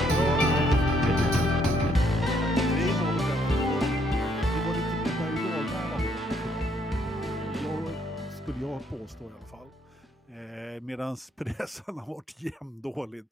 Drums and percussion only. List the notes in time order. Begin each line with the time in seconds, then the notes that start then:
0.10 high tom, tambourine
0.25 tambourine
0.40 high tom, tambourine
0.56 mid tom, tambourine
0.71 kick, mid tom, tambourine
0.88 tambourine
1.02 mid tom, tambourine
1.17 mid tom, tambourine
1.32 mid tom, tambourine
1.49 tambourine
1.64 floor tom, tambourine
1.80 floor tom, tambourine
1.95 kick, open hi-hat
2.26 snare, open hi-hat
2.56 snare, open hi-hat
2.87 open hi-hat
3.19 open hi-hat
3.50 kick, open hi-hat
3.81 snare, open hi-hat
4.12 kick, open hi-hat
4.43 kick, open hi-hat
4.74 open hi-hat
5.05 snare, open hi-hat
5.36 open hi-hat
5.68 open hi-hat
5.99 kick, open hi-hat
6.16 snare
6.30 snare, open hi-hat
6.61 kick, open hi-hat
6.92 kick, open hi-hat
7.23 snare, open hi-hat
7.54 snare, open hi-hat
7.86 open hi-hat
8.17 open hi-hat
8.47 kick, open hi-hat
8.80 snare, open hi-hat
9.10 kick, open hi-hat
9.41 kick, open hi-hat
9.72 open hi-hat
10.03 snare, open hi-hat
10.35 open hi-hat
10.66 open hi-hat
10.96 kick, open hi-hat
11.27 snare, open hi-hat
11.58 kick, open hi-hat